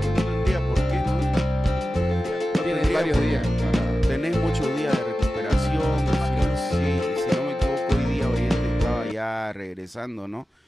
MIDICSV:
0, 0, Header, 1, 4, 480
1, 0, Start_track
1, 0, Tempo, 595829
1, 618, Time_signature, 4, 2, 24, 8
1, 7343, End_track
2, 0, Start_track
2, 0, Title_t, "Steel-string acoustic guitar"
2, 0, Program_c, 0, 25
2, 10, Note_on_c, 0, 69, 56
2, 27, Note_on_c, 0, 65, 55
2, 38, Note_on_c, 0, 60, 46
2, 119, Note_off_c, 0, 60, 0
2, 122, Note_on_c, 0, 57, 75
2, 129, Note_on_c, 0, 60, 73
2, 130, Note_off_c, 0, 65, 0
2, 133, Note_off_c, 0, 69, 0
2, 140, Note_on_c, 0, 65, 83
2, 142, Note_on_c, 0, 69, 93
2, 353, Note_off_c, 0, 57, 0
2, 359, Note_off_c, 0, 60, 0
2, 362, Note_on_c, 0, 57, 62
2, 368, Note_on_c, 0, 60, 62
2, 371, Note_off_c, 0, 65, 0
2, 373, Note_off_c, 0, 69, 0
2, 381, Note_on_c, 0, 65, 72
2, 382, Note_on_c, 0, 69, 79
2, 605, Note_off_c, 0, 60, 0
2, 607, Note_on_c, 0, 48, 86
2, 608, Note_off_c, 0, 57, 0
2, 611, Note_on_c, 0, 55, 73
2, 614, Note_on_c, 0, 60, 81
2, 618, Note_off_c, 0, 65, 0
2, 619, Note_off_c, 0, 69, 0
2, 621, Note_on_c, 0, 62, 91
2, 622, Note_on_c, 0, 67, 81
2, 722, Note_off_c, 0, 67, 0
2, 732, Note_off_c, 0, 48, 0
2, 732, Note_on_c, 0, 67, 61
2, 734, Note_off_c, 0, 55, 0
2, 736, Note_off_c, 0, 60, 0
2, 739, Note_off_c, 0, 62, 0
2, 747, Note_on_c, 0, 62, 51
2, 749, Note_on_c, 0, 60, 48
2, 842, Note_on_c, 0, 55, 60
2, 850, Note_off_c, 0, 60, 0
2, 853, Note_off_c, 0, 62, 0
2, 855, Note_off_c, 0, 67, 0
2, 860, Note_on_c, 0, 60, 66
2, 863, Note_on_c, 0, 62, 67
2, 872, Note_on_c, 0, 67, 71
2, 946, Note_off_c, 0, 67, 0
2, 956, Note_on_c, 0, 67, 54
2, 958, Note_off_c, 0, 62, 0
2, 968, Note_on_c, 0, 62, 50
2, 969, Note_off_c, 0, 55, 0
2, 971, Note_off_c, 0, 60, 0
2, 981, Note_on_c, 0, 60, 44
2, 1072, Note_off_c, 0, 60, 0
2, 1075, Note_on_c, 0, 48, 76
2, 1075, Note_on_c, 0, 55, 73
2, 1078, Note_off_c, 0, 62, 0
2, 1080, Note_off_c, 0, 67, 0
2, 1081, Note_on_c, 0, 60, 84
2, 1087, Note_on_c, 0, 62, 73
2, 1090, Note_on_c, 0, 67, 72
2, 1309, Note_off_c, 0, 55, 0
2, 1319, Note_on_c, 0, 55, 65
2, 1325, Note_off_c, 0, 48, 0
2, 1328, Note_off_c, 0, 60, 0
2, 1331, Note_off_c, 0, 62, 0
2, 1333, Note_off_c, 0, 67, 0
2, 1339, Note_on_c, 0, 60, 76
2, 1343, Note_on_c, 0, 62, 68
2, 1351, Note_on_c, 0, 67, 71
2, 1558, Note_off_c, 0, 60, 0
2, 1559, Note_off_c, 0, 55, 0
2, 1562, Note_on_c, 0, 53, 61
2, 1566, Note_off_c, 0, 62, 0
2, 1568, Note_on_c, 0, 60, 69
2, 1569, Note_on_c, 0, 65, 68
2, 1575, Note_off_c, 0, 67, 0
2, 1578, Note_on_c, 0, 69, 72
2, 1675, Note_off_c, 0, 69, 0
2, 1685, Note_on_c, 0, 69, 50
2, 1688, Note_off_c, 0, 53, 0
2, 1690, Note_off_c, 0, 65, 0
2, 1691, Note_off_c, 0, 60, 0
2, 1699, Note_on_c, 0, 65, 54
2, 1713, Note_on_c, 0, 60, 43
2, 1801, Note_off_c, 0, 60, 0
2, 1807, Note_on_c, 0, 53, 60
2, 1808, Note_off_c, 0, 65, 0
2, 1810, Note_off_c, 0, 69, 0
2, 1811, Note_on_c, 0, 60, 63
2, 1818, Note_on_c, 0, 65, 61
2, 1834, Note_on_c, 0, 69, 75
2, 1927, Note_off_c, 0, 69, 0
2, 1931, Note_off_c, 0, 53, 0
2, 1931, Note_off_c, 0, 65, 0
2, 1933, Note_off_c, 0, 60, 0
2, 1937, Note_on_c, 0, 69, 59
2, 1941, Note_on_c, 0, 65, 60
2, 1956, Note_on_c, 0, 60, 46
2, 2052, Note_on_c, 0, 53, 80
2, 2055, Note_off_c, 0, 69, 0
2, 2056, Note_off_c, 0, 60, 0
2, 2057, Note_off_c, 0, 65, 0
2, 2065, Note_on_c, 0, 60, 85
2, 2070, Note_on_c, 0, 69, 88
2, 2071, Note_on_c, 0, 65, 77
2, 2274, Note_off_c, 0, 53, 0
2, 2283, Note_on_c, 0, 53, 72
2, 2284, Note_off_c, 0, 60, 0
2, 2293, Note_on_c, 0, 60, 68
2, 2298, Note_off_c, 0, 65, 0
2, 2300, Note_off_c, 0, 69, 0
2, 2307, Note_on_c, 0, 65, 68
2, 2310, Note_on_c, 0, 69, 74
2, 2408, Note_off_c, 0, 53, 0
2, 2413, Note_off_c, 0, 60, 0
2, 2413, Note_off_c, 0, 69, 0
2, 2420, Note_off_c, 0, 65, 0
2, 2423, Note_on_c, 0, 69, 59
2, 2435, Note_on_c, 0, 65, 52
2, 2437, Note_on_c, 0, 60, 47
2, 2525, Note_on_c, 0, 46, 81
2, 2533, Note_on_c, 0, 53, 93
2, 2536, Note_off_c, 0, 60, 0
2, 2538, Note_off_c, 0, 69, 0
2, 2538, Note_on_c, 0, 50, 93
2, 2539, Note_on_c, 0, 58, 91
2, 2544, Note_off_c, 0, 65, 0
2, 2546, Note_on_c, 0, 70, 88
2, 2548, Note_on_c, 0, 62, 88
2, 2639, Note_off_c, 0, 70, 0
2, 2645, Note_off_c, 0, 62, 0
2, 2649, Note_off_c, 0, 46, 0
2, 2649, Note_on_c, 0, 70, 54
2, 2653, Note_off_c, 0, 53, 0
2, 2654, Note_off_c, 0, 58, 0
2, 2655, Note_on_c, 0, 62, 49
2, 2656, Note_off_c, 0, 50, 0
2, 2663, Note_on_c, 0, 58, 56
2, 2674, Note_on_c, 0, 53, 51
2, 2757, Note_off_c, 0, 53, 0
2, 2765, Note_off_c, 0, 58, 0
2, 2767, Note_on_c, 0, 53, 63
2, 2771, Note_off_c, 0, 70, 0
2, 2774, Note_off_c, 0, 62, 0
2, 2775, Note_on_c, 0, 58, 66
2, 2788, Note_on_c, 0, 70, 66
2, 2789, Note_on_c, 0, 62, 70
2, 2889, Note_off_c, 0, 70, 0
2, 2890, Note_off_c, 0, 53, 0
2, 2894, Note_off_c, 0, 58, 0
2, 2898, Note_on_c, 0, 70, 59
2, 2901, Note_off_c, 0, 62, 0
2, 2911, Note_on_c, 0, 62, 50
2, 2914, Note_on_c, 0, 58, 54
2, 2926, Note_on_c, 0, 53, 41
2, 3000, Note_off_c, 0, 53, 0
2, 3002, Note_off_c, 0, 58, 0
2, 3008, Note_on_c, 0, 46, 80
2, 3009, Note_on_c, 0, 53, 81
2, 3010, Note_off_c, 0, 70, 0
2, 3011, Note_on_c, 0, 50, 67
2, 3012, Note_on_c, 0, 58, 71
2, 3014, Note_off_c, 0, 62, 0
2, 3020, Note_on_c, 0, 70, 82
2, 3023, Note_on_c, 0, 62, 69
2, 3239, Note_off_c, 0, 53, 0
2, 3242, Note_off_c, 0, 58, 0
2, 3249, Note_on_c, 0, 53, 64
2, 3250, Note_off_c, 0, 46, 0
2, 3252, Note_off_c, 0, 50, 0
2, 3252, Note_on_c, 0, 58, 63
2, 3255, Note_off_c, 0, 70, 0
2, 3258, Note_off_c, 0, 62, 0
2, 3264, Note_on_c, 0, 70, 76
2, 3267, Note_on_c, 0, 62, 72
2, 3481, Note_off_c, 0, 53, 0
2, 3483, Note_off_c, 0, 58, 0
2, 3484, Note_on_c, 0, 57, 65
2, 3486, Note_on_c, 0, 60, 81
2, 3490, Note_off_c, 0, 62, 0
2, 3493, Note_off_c, 0, 70, 0
2, 3493, Note_on_c, 0, 65, 65
2, 3496, Note_on_c, 0, 69, 71
2, 3590, Note_off_c, 0, 69, 0
2, 3599, Note_on_c, 0, 69, 53
2, 3602, Note_off_c, 0, 65, 0
2, 3609, Note_off_c, 0, 57, 0
2, 3609, Note_off_c, 0, 60, 0
2, 3612, Note_on_c, 0, 65, 57
2, 3626, Note_on_c, 0, 60, 44
2, 3709, Note_off_c, 0, 60, 0
2, 3716, Note_on_c, 0, 57, 59
2, 3718, Note_on_c, 0, 60, 60
2, 3723, Note_off_c, 0, 65, 0
2, 3726, Note_off_c, 0, 69, 0
2, 3732, Note_on_c, 0, 65, 70
2, 3736, Note_on_c, 0, 69, 71
2, 3812, Note_off_c, 0, 69, 0
2, 3822, Note_on_c, 0, 69, 56
2, 3824, Note_off_c, 0, 65, 0
2, 3830, Note_off_c, 0, 60, 0
2, 3834, Note_on_c, 0, 65, 55
2, 3840, Note_on_c, 0, 60, 49
2, 3844, Note_off_c, 0, 57, 0
2, 3933, Note_off_c, 0, 60, 0
2, 3940, Note_on_c, 0, 57, 87
2, 3942, Note_off_c, 0, 65, 0
2, 3942, Note_on_c, 0, 60, 80
2, 3947, Note_off_c, 0, 69, 0
2, 3952, Note_on_c, 0, 65, 84
2, 3956, Note_on_c, 0, 69, 93
2, 4171, Note_off_c, 0, 57, 0
2, 4180, Note_on_c, 0, 57, 66
2, 4184, Note_off_c, 0, 60, 0
2, 4191, Note_off_c, 0, 65, 0
2, 4194, Note_on_c, 0, 60, 68
2, 4196, Note_off_c, 0, 69, 0
2, 4201, Note_on_c, 0, 65, 66
2, 4205, Note_on_c, 0, 69, 87
2, 4293, Note_off_c, 0, 69, 0
2, 4303, Note_on_c, 0, 69, 59
2, 4312, Note_off_c, 0, 65, 0
2, 4317, Note_off_c, 0, 57, 0
2, 4320, Note_off_c, 0, 60, 0
2, 4322, Note_on_c, 0, 65, 54
2, 4330, Note_on_c, 0, 60, 48
2, 4428, Note_off_c, 0, 60, 0
2, 4428, Note_on_c, 0, 48, 82
2, 4430, Note_on_c, 0, 55, 79
2, 4435, Note_off_c, 0, 65, 0
2, 4437, Note_on_c, 0, 60, 94
2, 4438, Note_off_c, 0, 69, 0
2, 4439, Note_on_c, 0, 62, 87
2, 4444, Note_on_c, 0, 67, 85
2, 4527, Note_off_c, 0, 67, 0
2, 4536, Note_on_c, 0, 67, 72
2, 4542, Note_off_c, 0, 62, 0
2, 4552, Note_on_c, 0, 62, 60
2, 4559, Note_off_c, 0, 60, 0
2, 4561, Note_off_c, 0, 48, 0
2, 4562, Note_off_c, 0, 55, 0
2, 4569, Note_on_c, 0, 60, 46
2, 4663, Note_off_c, 0, 60, 0
2, 4669, Note_on_c, 0, 55, 69
2, 4672, Note_off_c, 0, 62, 0
2, 4673, Note_on_c, 0, 60, 70
2, 4675, Note_off_c, 0, 67, 0
2, 4682, Note_on_c, 0, 62, 66
2, 4684, Note_on_c, 0, 67, 82
2, 4762, Note_off_c, 0, 67, 0
2, 4771, Note_on_c, 0, 67, 61
2, 4772, Note_off_c, 0, 62, 0
2, 4781, Note_on_c, 0, 62, 52
2, 4786, Note_off_c, 0, 60, 0
2, 4796, Note_on_c, 0, 60, 43
2, 4802, Note_off_c, 0, 55, 0
2, 4880, Note_on_c, 0, 48, 78
2, 4883, Note_off_c, 0, 60, 0
2, 4891, Note_off_c, 0, 62, 0
2, 4893, Note_on_c, 0, 55, 77
2, 4893, Note_on_c, 0, 60, 77
2, 4898, Note_off_c, 0, 67, 0
2, 4901, Note_on_c, 0, 62, 83
2, 4908, Note_on_c, 0, 67, 88
2, 5122, Note_off_c, 0, 55, 0
2, 5132, Note_on_c, 0, 55, 60
2, 5137, Note_off_c, 0, 60, 0
2, 5143, Note_off_c, 0, 62, 0
2, 5146, Note_on_c, 0, 60, 76
2, 5148, Note_off_c, 0, 48, 0
2, 5149, Note_off_c, 0, 67, 0
2, 5152, Note_on_c, 0, 62, 81
2, 5159, Note_on_c, 0, 67, 69
2, 5388, Note_off_c, 0, 60, 0
2, 5391, Note_off_c, 0, 55, 0
2, 5394, Note_on_c, 0, 53, 72
2, 5398, Note_on_c, 0, 60, 74
2, 5404, Note_off_c, 0, 62, 0
2, 5405, Note_off_c, 0, 67, 0
2, 5408, Note_on_c, 0, 65, 83
2, 5408, Note_on_c, 0, 69, 87
2, 5499, Note_off_c, 0, 69, 0
2, 5509, Note_on_c, 0, 69, 61
2, 5513, Note_off_c, 0, 65, 0
2, 5522, Note_off_c, 0, 60, 0
2, 5522, Note_on_c, 0, 65, 47
2, 5525, Note_off_c, 0, 53, 0
2, 5532, Note_on_c, 0, 60, 51
2, 5620, Note_on_c, 0, 53, 69
2, 5622, Note_off_c, 0, 60, 0
2, 5628, Note_off_c, 0, 65, 0
2, 5632, Note_on_c, 0, 60, 69
2, 5635, Note_off_c, 0, 69, 0
2, 5638, Note_on_c, 0, 65, 65
2, 5644, Note_on_c, 0, 69, 70
2, 5755, Note_off_c, 0, 69, 0
2, 5759, Note_off_c, 0, 53, 0
2, 5763, Note_off_c, 0, 65, 0
2, 5764, Note_off_c, 0, 60, 0
2, 5765, Note_on_c, 0, 69, 60
2, 5772, Note_on_c, 0, 65, 54
2, 5785, Note_on_c, 0, 60, 53
2, 5865, Note_off_c, 0, 60, 0
2, 5868, Note_off_c, 0, 65, 0
2, 5870, Note_on_c, 0, 53, 84
2, 5873, Note_off_c, 0, 69, 0
2, 5874, Note_on_c, 0, 60, 93
2, 5878, Note_on_c, 0, 65, 90
2, 5883, Note_on_c, 0, 69, 103
2, 6106, Note_off_c, 0, 53, 0
2, 6116, Note_on_c, 0, 53, 77
2, 6121, Note_off_c, 0, 60, 0
2, 6128, Note_off_c, 0, 65, 0
2, 6129, Note_off_c, 0, 69, 0
2, 6130, Note_on_c, 0, 60, 75
2, 6136, Note_on_c, 0, 65, 73
2, 6139, Note_on_c, 0, 69, 82
2, 6357, Note_off_c, 0, 53, 0
2, 6359, Note_on_c, 0, 46, 99
2, 6365, Note_off_c, 0, 60, 0
2, 6366, Note_on_c, 0, 50, 89
2, 6366, Note_on_c, 0, 53, 92
2, 6369, Note_on_c, 0, 58, 86
2, 6372, Note_off_c, 0, 65, 0
2, 6375, Note_on_c, 0, 62, 93
2, 6377, Note_off_c, 0, 69, 0
2, 6380, Note_on_c, 0, 70, 96
2, 6478, Note_off_c, 0, 70, 0
2, 6485, Note_off_c, 0, 62, 0
2, 6488, Note_on_c, 0, 70, 65
2, 6489, Note_off_c, 0, 46, 0
2, 6490, Note_off_c, 0, 58, 0
2, 6493, Note_off_c, 0, 50, 0
2, 6493, Note_off_c, 0, 53, 0
2, 6495, Note_on_c, 0, 62, 54
2, 6499, Note_on_c, 0, 58, 54
2, 6504, Note_on_c, 0, 53, 53
2, 6584, Note_off_c, 0, 53, 0
2, 6590, Note_off_c, 0, 58, 0
2, 6594, Note_on_c, 0, 53, 66
2, 6599, Note_off_c, 0, 62, 0
2, 6599, Note_on_c, 0, 58, 69
2, 6607, Note_off_c, 0, 70, 0
2, 6608, Note_on_c, 0, 62, 75
2, 6616, Note_on_c, 0, 70, 70
2, 6704, Note_off_c, 0, 70, 0
2, 6714, Note_on_c, 0, 70, 61
2, 6720, Note_off_c, 0, 62, 0
2, 6727, Note_off_c, 0, 53, 0
2, 6728, Note_off_c, 0, 58, 0
2, 6730, Note_on_c, 0, 62, 55
2, 6737, Note_on_c, 0, 58, 45
2, 6745, Note_on_c, 0, 53, 46
2, 6847, Note_off_c, 0, 53, 0
2, 6848, Note_off_c, 0, 70, 0
2, 6850, Note_off_c, 0, 58, 0
2, 6850, Note_on_c, 0, 46, 79
2, 6852, Note_off_c, 0, 62, 0
2, 6856, Note_on_c, 0, 53, 78
2, 6857, Note_on_c, 0, 50, 78
2, 6859, Note_on_c, 0, 58, 89
2, 6862, Note_on_c, 0, 62, 97
2, 6863, Note_on_c, 0, 70, 93
2, 7073, Note_off_c, 0, 53, 0
2, 7078, Note_off_c, 0, 58, 0
2, 7083, Note_on_c, 0, 53, 62
2, 7085, Note_off_c, 0, 62, 0
2, 7087, Note_on_c, 0, 58, 76
2, 7092, Note_off_c, 0, 70, 0
2, 7095, Note_on_c, 0, 62, 77
2, 7097, Note_off_c, 0, 46, 0
2, 7100, Note_off_c, 0, 50, 0
2, 7102, Note_on_c, 0, 70, 84
2, 7325, Note_off_c, 0, 53, 0
2, 7336, Note_off_c, 0, 58, 0
2, 7340, Note_off_c, 0, 62, 0
2, 7340, Note_off_c, 0, 70, 0
2, 7343, End_track
3, 0, Start_track
3, 0, Title_t, "Fingered electric bass"
3, 0, Program_c, 1, 33
3, 0, Note_on_c, 1, 31, 82
3, 118, Note_off_c, 1, 31, 0
3, 139, Note_on_c, 1, 33, 80
3, 354, Note_off_c, 1, 33, 0
3, 380, Note_on_c, 1, 36, 78
3, 595, Note_off_c, 1, 36, 0
3, 615, Note_on_c, 1, 36, 95
3, 803, Note_off_c, 1, 36, 0
3, 854, Note_on_c, 1, 36, 98
3, 1416, Note_off_c, 1, 36, 0
3, 1574, Note_on_c, 1, 41, 121
3, 1762, Note_off_c, 1, 41, 0
3, 2526, Note_on_c, 1, 34, 97
3, 2716, Note_off_c, 1, 34, 0
3, 2764, Note_on_c, 1, 34, 102
3, 3329, Note_off_c, 1, 34, 0
3, 3497, Note_on_c, 1, 33, 99
3, 3683, Note_off_c, 1, 33, 0
3, 4459, Note_on_c, 1, 36, 98
3, 4644, Note_off_c, 1, 36, 0
3, 4704, Note_on_c, 1, 36, 100
3, 5263, Note_off_c, 1, 36, 0
3, 5418, Note_on_c, 1, 41, 108
3, 5605, Note_off_c, 1, 41, 0
3, 6380, Note_on_c, 1, 34, 108
3, 6568, Note_off_c, 1, 34, 0
3, 6614, Note_on_c, 1, 34, 108
3, 7181, Note_off_c, 1, 34, 0
3, 7343, End_track
4, 0, Start_track
4, 0, Title_t, "Drums"
4, 18, Note_on_c, 9, 42, 66
4, 98, Note_off_c, 9, 42, 0
4, 143, Note_on_c, 9, 42, 69
4, 145, Note_on_c, 9, 38, 112
4, 224, Note_off_c, 9, 42, 0
4, 225, Note_off_c, 9, 38, 0
4, 376, Note_on_c, 9, 36, 88
4, 383, Note_on_c, 9, 42, 67
4, 385, Note_on_c, 9, 38, 31
4, 457, Note_off_c, 9, 36, 0
4, 464, Note_off_c, 9, 42, 0
4, 465, Note_off_c, 9, 38, 0
4, 617, Note_on_c, 9, 36, 110
4, 623, Note_on_c, 9, 42, 69
4, 697, Note_off_c, 9, 36, 0
4, 703, Note_off_c, 9, 42, 0
4, 864, Note_on_c, 9, 42, 62
4, 944, Note_off_c, 9, 42, 0
4, 982, Note_on_c, 9, 42, 69
4, 1063, Note_off_c, 9, 42, 0
4, 1103, Note_on_c, 9, 42, 72
4, 1105, Note_on_c, 9, 38, 116
4, 1184, Note_off_c, 9, 42, 0
4, 1185, Note_off_c, 9, 38, 0
4, 1335, Note_on_c, 9, 36, 86
4, 1342, Note_on_c, 9, 42, 60
4, 1416, Note_off_c, 9, 36, 0
4, 1423, Note_off_c, 9, 42, 0
4, 1458, Note_on_c, 9, 42, 68
4, 1538, Note_off_c, 9, 42, 0
4, 1576, Note_on_c, 9, 42, 66
4, 1657, Note_off_c, 9, 42, 0
4, 1816, Note_on_c, 9, 42, 58
4, 1896, Note_off_c, 9, 42, 0
4, 1936, Note_on_c, 9, 42, 55
4, 2017, Note_off_c, 9, 42, 0
4, 2052, Note_on_c, 9, 42, 65
4, 2054, Note_on_c, 9, 38, 113
4, 2133, Note_off_c, 9, 42, 0
4, 2134, Note_off_c, 9, 38, 0
4, 2288, Note_on_c, 9, 36, 85
4, 2293, Note_on_c, 9, 42, 64
4, 2295, Note_on_c, 9, 38, 32
4, 2369, Note_off_c, 9, 36, 0
4, 2374, Note_off_c, 9, 42, 0
4, 2375, Note_off_c, 9, 38, 0
4, 2407, Note_on_c, 9, 42, 65
4, 2488, Note_off_c, 9, 42, 0
4, 2528, Note_on_c, 9, 36, 96
4, 2530, Note_on_c, 9, 42, 68
4, 2608, Note_off_c, 9, 36, 0
4, 2611, Note_off_c, 9, 42, 0
4, 2768, Note_on_c, 9, 42, 68
4, 2849, Note_off_c, 9, 42, 0
4, 2887, Note_on_c, 9, 42, 72
4, 2968, Note_off_c, 9, 42, 0
4, 3010, Note_on_c, 9, 42, 81
4, 3011, Note_on_c, 9, 38, 121
4, 3090, Note_off_c, 9, 42, 0
4, 3092, Note_off_c, 9, 38, 0
4, 3247, Note_on_c, 9, 36, 78
4, 3247, Note_on_c, 9, 42, 68
4, 3327, Note_off_c, 9, 36, 0
4, 3327, Note_off_c, 9, 42, 0
4, 3489, Note_on_c, 9, 42, 74
4, 3570, Note_off_c, 9, 42, 0
4, 3729, Note_on_c, 9, 42, 68
4, 3810, Note_off_c, 9, 42, 0
4, 3846, Note_on_c, 9, 42, 65
4, 3927, Note_off_c, 9, 42, 0
4, 3971, Note_on_c, 9, 42, 75
4, 3972, Note_on_c, 9, 38, 114
4, 4051, Note_off_c, 9, 42, 0
4, 4053, Note_off_c, 9, 38, 0
4, 4209, Note_on_c, 9, 36, 83
4, 4214, Note_on_c, 9, 42, 68
4, 4290, Note_off_c, 9, 36, 0
4, 4294, Note_off_c, 9, 42, 0
4, 4452, Note_on_c, 9, 36, 112
4, 4455, Note_on_c, 9, 42, 75
4, 4532, Note_off_c, 9, 36, 0
4, 4535, Note_off_c, 9, 42, 0
4, 4697, Note_on_c, 9, 42, 64
4, 4777, Note_off_c, 9, 42, 0
4, 4818, Note_on_c, 9, 42, 67
4, 4898, Note_off_c, 9, 42, 0
4, 4937, Note_on_c, 9, 42, 74
4, 4939, Note_on_c, 9, 38, 113
4, 5018, Note_off_c, 9, 42, 0
4, 5019, Note_off_c, 9, 38, 0
4, 5172, Note_on_c, 9, 36, 78
4, 5172, Note_on_c, 9, 42, 63
4, 5253, Note_off_c, 9, 36, 0
4, 5253, Note_off_c, 9, 42, 0
4, 5297, Note_on_c, 9, 42, 59
4, 5377, Note_off_c, 9, 42, 0
4, 5422, Note_on_c, 9, 42, 61
4, 5503, Note_off_c, 9, 42, 0
4, 5658, Note_on_c, 9, 42, 71
4, 5738, Note_off_c, 9, 42, 0
4, 5782, Note_on_c, 9, 42, 66
4, 5863, Note_off_c, 9, 42, 0
4, 5895, Note_on_c, 9, 42, 69
4, 5897, Note_on_c, 9, 38, 122
4, 5976, Note_off_c, 9, 42, 0
4, 5978, Note_off_c, 9, 38, 0
4, 6134, Note_on_c, 9, 42, 68
4, 6136, Note_on_c, 9, 36, 77
4, 6214, Note_off_c, 9, 42, 0
4, 6216, Note_off_c, 9, 36, 0
4, 6259, Note_on_c, 9, 42, 65
4, 6339, Note_off_c, 9, 42, 0
4, 6380, Note_on_c, 9, 36, 119
4, 6386, Note_on_c, 9, 42, 70
4, 6460, Note_off_c, 9, 36, 0
4, 6467, Note_off_c, 9, 42, 0
4, 6625, Note_on_c, 9, 42, 64
4, 6705, Note_off_c, 9, 42, 0
4, 6734, Note_on_c, 9, 42, 77
4, 6815, Note_off_c, 9, 42, 0
4, 6853, Note_on_c, 9, 42, 84
4, 6855, Note_on_c, 9, 38, 117
4, 6934, Note_off_c, 9, 42, 0
4, 6935, Note_off_c, 9, 38, 0
4, 7098, Note_on_c, 9, 42, 61
4, 7100, Note_on_c, 9, 36, 85
4, 7179, Note_off_c, 9, 42, 0
4, 7181, Note_off_c, 9, 36, 0
4, 7343, End_track
0, 0, End_of_file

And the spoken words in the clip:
Pero no tendría por qué, ¿no? Y no tendría. No Tiene tendría varios días para... Tenés muchos días de recuperación. Mucho más si que no, Blooming, ¿no? sí, si no me equivoco, hoy día Oriente estaba ya regresando, ¿no?